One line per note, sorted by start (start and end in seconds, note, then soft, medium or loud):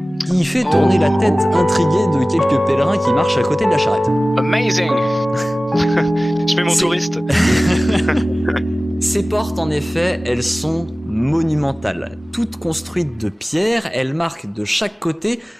0.67 0.72 A5 medium
0.73 1.94 G2 soft
0.73 1.94 G3 soft
0.73 1.94 B3 soft
0.73 1.35 G4 medium
0.73 1.41 G5 medium
1.38 1.55 A4 medium
1.38 1.56 A5 medium
1.55 2.36 B4 medium
1.55 2.41 B5 medium
2.39 3.02 C#5 medium
2.39 3.07 C#6 medium
3.05 3.61 B4 medium
3.05 3.60 B5 medium
3.64 4.86 A4 medium
3.64 4.93 A5 medium
4.06 4.64 B2 soft
4.06 4.65 A3 soft
4.06 4.65 D4 medium
4.89 5.69 C#5 medium
4.89 5.75 C#6 medium
5.72 6.94 E3 soft
5.72 6.94 G#3 soft
5.72 6.94 D4 soft
5.72 6.94 G#4 medium
5.72 6.93 G#5 medium
7.31 11.47 E2 medium
7.36 11.52 G#3 medium
7.40 11.56 B3 medium
7.44 11.60 D4 medium
7.44 11.64 F#4 medium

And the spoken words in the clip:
qui fait Oh, tourner la tête oh. intriguée de quelques pèlerins qui marchent à côté de la charrette. Amazing Je fais mon touriste. Ces portes, en effet, elles sont monumentales. Toutes construites de pierre, elles marquent de chaque côté